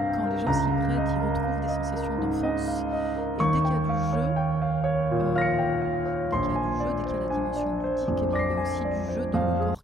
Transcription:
Already playing: C2 G2 A#4 G5 G6 A#6 C7
0.00 F5
0.24 A#4
0.47 C#2 A#5
0.71 F5
0.97 D#5
1.20 A#4
1.43 F5
1.68 D#5
1.94 A#4
2.18 G#2
2.43 D#5
2.68 F5
2.93 D#5
3.16 A#4
3.40 D#2 C#6
3.64 G5
3.89 F5
4.13 C#5
4.36 G5
4.62 F5
4.84 C#5
5.11 A#2
5.35 F5 F6 A#6
5.41 C#7
5.58 G5
5.82 F5
6.06 C#5
6.32 A#1 C6
6.56 G#5
6.80 D5
7.05 C5
7.30 D4 G#5
7.56 D5
7.84 C5
8.08 F2
8.33 D5 D6 A#6
8.39 C7
8.57 G#5
8.85 D5
9.08 C5
9.34 F2 F5
9.60 G#4

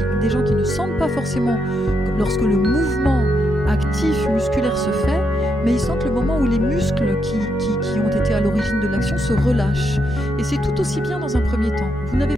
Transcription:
Already playing: F#1 C#3 F#3 A#3 C#4 F#4 A#4 G#6
0.29 F#4 G#4
0.50 F#1
0.69 C#4 A#4
1.08 A#4
1.48 F#4
1.87 F#1 C#4
2.26 F#4 A#4
2.65 B1 F#4 F#6
2.91 A#6
3.04 C#2 C#3 G#3 G#4
3.44 F#4
3.65 C#2
3.85 C#4
4.24 G#4 C#5
4.63 F#4 C#6
5.03 C#2 C#4
5.43 G#4
5.83 F1 F#4 B4
6.21 F#1 F#3 A#3 A#4
6.61 F#4 C#5
6.81 F#1
7.01 C#4 A#4
7.40 A#4
7.80 F#4 C#5
8.19 F#1 C#4
8.58 A#4 F#6
8.97 B1 F#4
9.37 C#2 C#3 G#3 G#4
9.77 F#4
9.97 C#2
10.16 C#4
10.56 G#4
10.95 F#4
11.35 C#2 C#4
11.74 G#4
12.13 F1 F#4

